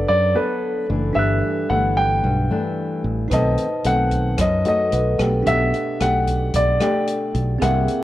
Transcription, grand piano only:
0.09 0.36 D5 medium
0.36 0.86 B4 medium
1.15 1.71 E5 medium
1.70 1.97 F#5 medium
1.97 3.00 G5 medium
3.33 3.87 D#5 medium
3.87 4.41 F#5 medium
4.41 4.65 D#5 medium
4.68 5.17 D#5 medium
5.47 6.02 E5 medium
6.02 6.56 F#5 medium
6.56 6.80 D5 medium
6.81 7.31 D5 medium
7.62 8.03 F#5 medium

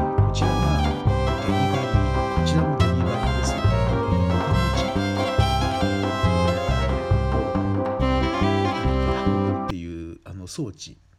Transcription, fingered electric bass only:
0.19 0.63 G1 medium
0.63 0.89 D2 loud
1.05 1.32 C2 medium
1.48 1.75 G2 medium
1.93 2.19 C2 medium
2.37 2.63 E2 loud
2.80 3.06 F2 medium
3.23 3.49 C2 medium
3.67 3.93 A#1 medium
4.12 4.37 F2 medium
4.54 4.79 C2 medium
4.95 5.22 G2 loud
5.39 5.65 C2 medium
5.82 6.08 G2 loud
6.25 6.51 F2 medium
6.68 6.94 C2 loud
7.12 7.38 C2 medium
7.55 7.81 G2 loud
7.99 8.25 C2 medium
8.41 8.67 G2 loud
8.85 9.10 C2 medium
9.26 9.52 G2 loud

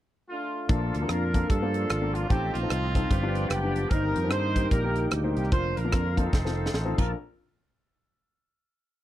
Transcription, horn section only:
0.29 1.06 A3 medium
0.29 0.70 D4 medium
0.29 0.67 F4 medium
0.70 1.09 D4 medium
0.70 1.10 F4 medium
0.70 1.10 A4 medium
1.10 1.49 D4 medium
1.10 1.49 F4 medium
1.10 1.50 A#4 medium
1.49 2.27 D4 medium
1.49 2.12 F4 medium
1.49 2.15 A4 medium
2.14 2.30 F4 medium
2.29 2.54 C4 medium
2.29 3.07 D#4 medium
2.29 2.54 G4 medium
2.54 3.47 C4 medium
2.54 3.46 F4 medium
3.49 3.88 B3 medium
3.49 3.88 D4 medium
3.49 3.90 G4 medium
3.89 4.31 D#4 medium
3.89 4.31 A#4 loud
4.30 4.69 D#4 medium
4.30 4.71 C5 loud
4.71 5.49 D#4 medium
4.71 5.34 G4 medium
4.71 5.04 A#4 medium
5.35 5.51 G4 medium
5.52 5.78 F4 medium
5.52 5.75 C5 loud
5.77 6.30 D4 medium
5.77 6.30 F4 medium
5.77 6.18 A#4 medium
6.18 6.95 C4 medium
6.18 6.95 D#4 medium
6.18 6.98 A4 medium
6.98 7.13 A#4 medium

